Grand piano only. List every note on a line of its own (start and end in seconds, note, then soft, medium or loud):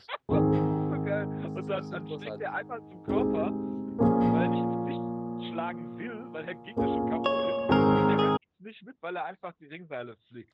0.29 3.97 G#2 soft
0.29 3.97 D#3 soft
0.29 3.04 G#3 soft
0.29 3.04 C4 soft
0.29 3.05 D#4 soft
0.33 3.06 G#4 soft
3.08 4.01 G#3 soft
3.08 4.01 C4 soft
3.08 4.02 D#4 soft
3.08 3.16 G4 soft
3.16 4.01 G#4 soft
3.99 7.67 A#2 soft
3.99 7.66 F3 soft
3.99 6.73 A#3 soft
3.99 6.74 C#4 soft
3.99 6.74 F4 soft
3.99 6.75 G#4 soft
6.77 7.70 A#3 soft
6.77 7.70 C#4 soft
6.77 7.71 F4 soft
6.77 7.70 G#4 soft
7.69 8.37 G#2 soft
7.69 8.37 D#3 soft
7.69 8.37 G#3 medium
7.69 8.37 C4 medium
7.69 8.37 D#4 medium
7.69 8.37 G#4 medium